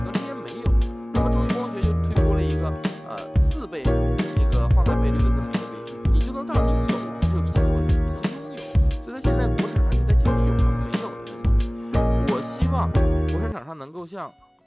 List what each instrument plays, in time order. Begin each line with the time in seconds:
Already playing: upright piano A#2 A#3 C#4 G#4 C5
0.14 snare, closed hi-hat
0.48 closed hi-hat
0.66 fingered electric bass G#1, kick
0.82 closed hi-hat
1.14 fingered electric bass A#1, upright piano A#2 A#3 C#4 G#4 D#5, kick, closed hi-hat
1.49 snare, closed hi-hat
1.83 fingered electric bass E2, closed hi-hat
2.15 fingered electric bass D#2, upright piano D#3 A#3 F4 G4 C#5, kick, closed hi-hat
2.50 closed hi-hat
2.84 snare, closed hi-hat
3.18 closed hi-hat
3.36 fingered electric bass C#2, kick
3.51 closed hi-hat
3.85 fingered electric bass A#1, upright piano D#3 A#3 F4 G4 C#5, closed hi-hat
4.18 snare, closed hi-hat
4.37 kick
4.52 fingered electric bass B1, closed hi-hat
4.71 kick
4.86 fingered electric bass A#1, upright piano A#2 A#3 C#4 G#4 C5, kick, closed hi-hat
5.19 kick, closed hi-hat
5.53 snare, closed hi-hat
5.87 closed hi-hat
6.05 fingered electric bass G#1, kick
6.21 closed hi-hat
6.53 fingered electric bass A#1, upright piano A#2 A#3 C#4 G#4 D#5, kick, closed hi-hat
6.88 snare, closed hi-hat
7.22 fingered electric bass E2, closed hi-hat
7.55 fingered electric bass D#2, upright piano D#3 A#3 F4 G4 C#5, kick, closed hi-hat
7.89 kick, closed hi-hat
8.23 snare, closed hi-hat
8.57 open hi-hat
8.75 fingered electric bass C#2, kick
8.91 closed hi-hat
9.24 fingered electric bass A#1, upright piano D#3 A#3 F4 G4 C#5, closed hi-hat
9.58 snare, closed hi-hat
9.76 kick
9.92 fingered electric bass B1, closed hi-hat
10.10 kick
10.25 fingered electric bass A#1, upright piano A#2 A#3 C#4 G#4 C5, kick, closed hi-hat
10.59 kick, closed hi-hat
10.93 snare, closed hi-hat
11.27 closed hi-hat
11.45 fingered electric bass G#1, kick
11.60 closed hi-hat
11.93 fingered electric bass A#1, upright piano A#2 A#3 C#4 G#4 D#5, kick, closed hi-hat
12.28 snare, closed hi-hat
12.61 fingered electric bass E2, closed hi-hat
12.94 fingered electric bass D#2, upright piano D#3 A#3 F4 G4 C#5, kick, closed hi-hat
13.29 closed hi-hat